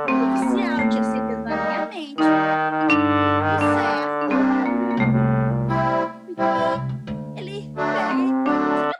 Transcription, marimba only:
0.08 C4
0.36 C4
0.42 A#3
0.71 A#3
0.79 A3
2.18 D#4
2.81 D#4
2.90 D4
3.61 D4
4.21 D4
4.31 C4
4.66 A#3
4.91 A#3
5.00 A3
8.11 C4
8.46 D4

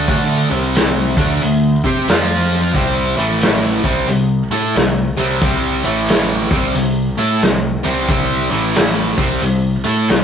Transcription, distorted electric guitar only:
0.08 D3 A3 D4
0.51 C3 G3 C4
1.17 D3 A3 D4
1.43 D3 A3
1.85 C4 G4 C5
2.09 F3 C4 F4
2.74 C3 G3 C4
3.16 A2 E3 A3
3.84 C3 G3 C4
4.08 C3 G3
4.51 A3 E4 A4
4.75 C3 G3
5.17 C3 G3 C4
5.42 C3 G3 C4
5.84 A2 E3 A3
6.51 C3 G3 C4
6.74 C3 G3
7.18 A3 E4 A4
7.42 C3 G3
7.83 C3 G3 C4
8.08 C3 G3 C4
8.50 A2 E3 A3
9.17 C3 G3 C4
9.42 C3 G3
9.84 A3 E4 A4
10.09 C3 G3

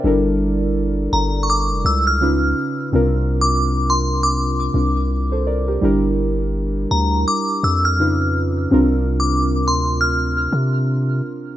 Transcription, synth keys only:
Already playing: D5
0.04 G3 D4 E4 A4 A#4
2.21 C#3 C#4 D#4 F4 B4
2.92 C3 C4 D4 F4 A#4
4.74 C3 C4 D4 F4 A#4
5.32 A4 C5
5.47 A#4 D5
5.68 G4 A#4
5.81 G3 D4 E4 G4 A#4
7.99 C#3 C#4 D#4 F4 B4
8.70 C3 C4 D4 F4 A#4

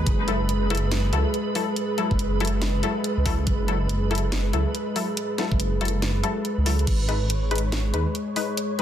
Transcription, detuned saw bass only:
0.07 F#1
0.41 F#1
1.13 C#2
2.11 F#1
3.17 C#2
3.47 F#1
3.81 F#1
4.53 C#2
5.51 F#1
6.58 C#2
6.87 G#1
7.22 G#1
7.94 D#2

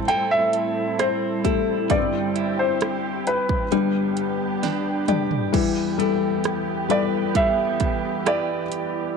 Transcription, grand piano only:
0.08 G5
0.31 E5
0.99 C5
1.91 D5
2.59 C5
3.27 B4
6.91 D5
7.36 E5
8.28 D5

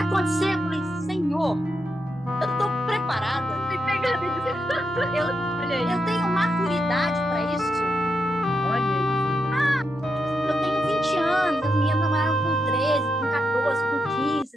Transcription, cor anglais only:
Already playing: F4
2.26 B3
3.10 C4
4.53 F4
5.80 E4
6.67 D4
7.59 A4
8.43 G4
10.03 D#5
11.62 C5
13.22 A#4
14.05 G4

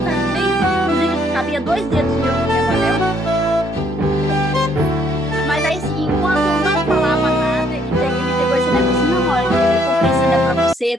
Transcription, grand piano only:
Already playing: B1 B2 E3 G3 B3 G4
0.60 E2 E3 G3 B3
0.64 G4
1.66 A1 A2 E3 A3 C#4 A4
1.90 E1 E2 E3 A3 C#4 A4
2.69 A1 A2 E3 A3 C#4 A4
3.75 D2 D3 G3 B3 G4
3.98 D2 D3 G3 B3 G4
4.76 D2 D3 F#3 A3 E4
5.82 G1 G2 D3 G3 B3 G4
6.08 D2 D3 G3 B3 G4
6.86 B1 B2 D#3 A3 B3
6.90 F#4
7.91 E2 E3 G3 B3 G4
8.70 B1 B2 E3 G3 B3
8.75 G4
9.50 E2 E3 G3 B3 G4
10.01 E2 E3 G3 C4 G4

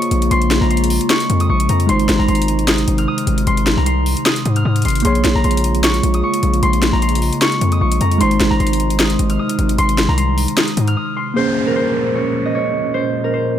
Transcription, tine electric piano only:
Already playing: A#3 G#4 C#5
1.87 G#3 D#4
1.91 C5
5.02 A#3 G#4
5.07 C#5
8.18 G#3 D#4
8.23 C5
11.34 A#3 G#4
11.38 C#4

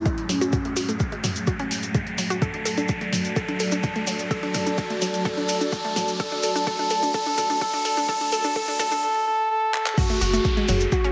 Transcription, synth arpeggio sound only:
0.06 G#3
0.29 F#3
0.41 F#4
0.53 F#4
0.65 A3
0.77 F#4
0.89 A3
1.12 G#3
1.24 F#3
1.47 F#4
1.60 C#4
1.95 G#3
2.18 F#3
2.30 F#4
2.42 A4
2.54 D4
2.65 A4
2.78 D4
3.01 A3
3.13 F#3
3.36 A4
3.48 D4
3.60 A4
3.72 D4
3.96 A3
4.07 F#3
4.31 A4
4.43 D4
4.54 A4
4.67 D4
4.90 A3
5.02 F#3
5.25 A4
5.37 D4
5.49 A4
5.61 D4
5.85 A3
5.96 F#3
6.20 A4
6.32 D4
6.43 A4
6.56 D4
6.67 A4
6.79 D4
6.91 A4
7.03 D4
7.14 A4
7.26 D4
7.38 A4
7.50 D4
7.61 A4
7.74 D4
7.85 A4
7.97 D4
8.09 A4
8.21 D4
8.32 A4
8.44 D4
8.56 A4
8.68 D4
8.80 A4
8.92 D4
9.98 F#4
10.10 A3
10.21 F#4
10.33 A3
10.57 G#3
10.69 F#3
10.92 F#4
11.04 C#4

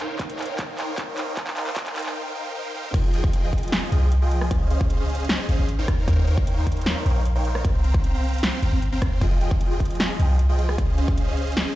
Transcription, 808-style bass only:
2.94 F1
3.92 C2
4.51 C#2
5.49 G#1
5.59 G#1
5.88 D#2
6.08 D#2
7.06 A#1
7.65 C2
8.63 G1
8.73 G1
9.02 D#2
9.21 F1
10.19 C2
10.78 C#2

